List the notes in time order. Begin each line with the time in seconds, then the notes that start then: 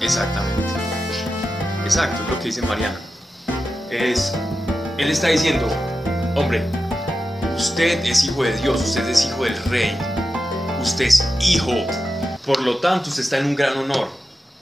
Already playing: F3 F4
0.06 C2 F3 F4 F5, cowbell, high conga
0.23 cowbell, high conga, low agogo, claves
0.40 A#3 A#4 C5, high conga, low agogo
0.57 F2 C4 C5, cowbell, high conga, low timbale
0.75 F3 A3 F4 A4 F5, high conga, low agogo
0.92 cowbell, high conga, low agogo, claves
1.09 A3 A4 C5, high conga
1.26 A3 A4, cowbell, high conga, low timbale, low agogo
1.43 G2 F3 F4 F5, cowbell, high conga
1.60 G3 G4, cowbell, high conga, low conga, low agogo, claves
1.77 F3 F4 F5, high conga
1.94 F2, cowbell, high conga, low timbale, low agogo
2.11 F3 F4 F5, high conga, low agogo, claves
2.28 F2 F3 C4 D4 F4 A4, cowbell, high conga, high timbale, claves
2.62 F2 F3 C4 D4 F4 A4, cowbell, high conga, high timbale, claves
2.79 F2 F3 C4 D4 F4 A4, cowbell, high conga, high timbale, claves
3.48 C2 F3 A#3 C4 F4 G4, cowbell, high conga, high timbale, claves
3.64 G3 A3 D4, cowbell, high conga, low agogo
3.83 high conga
3.99 C4 F4 A4 C5, cowbell, high conga, low timbale, low agogo
4.16 G2 D4 F4 A4 D5, cowbell, high conga
4.33 A3 A#3 E4 F4 E5, cowbell, high conga, low conga, low agogo
4.51 high conga, low conga
4.68 F2 D4 A4 A#4 D5, cowbell, high conga, low timbale, low agogo
4.85 high conga, low agogo
5.02 G3 A3 D4, cowbell, high conga
5.20 high conga, low agogo
5.37 E4 E5, cowbell, high conga, low timbale, low agogo
5.54 C2 F4 C5 D5 F5, cowbell, high conga
5.71 F3 A#3 D4 G4 A#4 C5 G5, cowbell, high conga, low agogo
5.88 high conga, low agogo
6.05 F2 F4 A#4 C5 F5, cowbell, high conga, low timbale
6.23 high conga, low agogo
6.40 G3 A3 D4, cowbell, high conga, low agogo
6.57 high conga
6.73 G4 G5, cowbell, high conga, low timbale, low agogo
6.91 G2 A4 D5 F5 A5, cowbell, high conga
7.03 G3 A5
7.07 A#3 F4 A#4 F5 G5 A#5, cowbell, high conga, low conga, low agogo
7.25 high conga
7.42 F2 G4 A#4 D5 G5, cowbell, high conga, low timbale, low agogo
7.59 high conga, low agogo
7.76 G3 A3 D4, cowbell, high conga
7.94 high conga, low agogo
8.11 cowbell, high conga, low timbale, low agogo
8.27 C2, cowbell, high bongo, high conga
8.45 F3 A#3 D4, cowbell, high bongo, high conga, low agogo
8.63 D4 D5, high conga, high timbale, low agogo
8.74 high timbale
8.79 F2 E4 E5, cowbell, low bongo, high conga
8.86 low timbale
8.97 F4 C5 D5 F5, low bongo, high conga, low timbale, low agogo
9.14 G3 A3 D4, cowbell, high conga, low agogo
9.32 D4 F4 A4 D5, high conga
9.48 cowbell, high conga, low timbale, low agogo
9.65 G2, cowbell, high conga
9.82 A3 A#3 F4, cowbell, high conga, low conga, low agogo
10.00 A4 D5 F5 A5, high conga, low conga
10.16 F2 A#4 F5 G5 A#5, cowbell, high conga, low timbale, low agogo
10.34 C5 F5 A5 C6, high conga, low agogo
10.51 G3 A3 D4, cowbell, high conga
10.68 A4 D5 F5 A5, high conga, low agogo
10.86 cowbell, high conga, low timbale, low agogo
11.03 C2, cowbell, high conga
11.20 F3 A#3 D4, cowbell, high conga, low agogo
11.37 high conga, low agogo
11.54 F2, cowbell, high conga, low timbale
11.71 E5, high conga, low agogo
11.88 G3 A3 D4 F5, cowbell, high conga, low agogo
12.05 E5, high conga
12.22 G5, cowbell, high conga, low timbale, low agogo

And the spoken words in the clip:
Exactamente. Exacto, es lo que dice Mariana. Es, él está diciendo, hombre, usted es hijo de Dios, usted es hijo del rey, usted es hijo, por lo tanto usted está en un gran honor.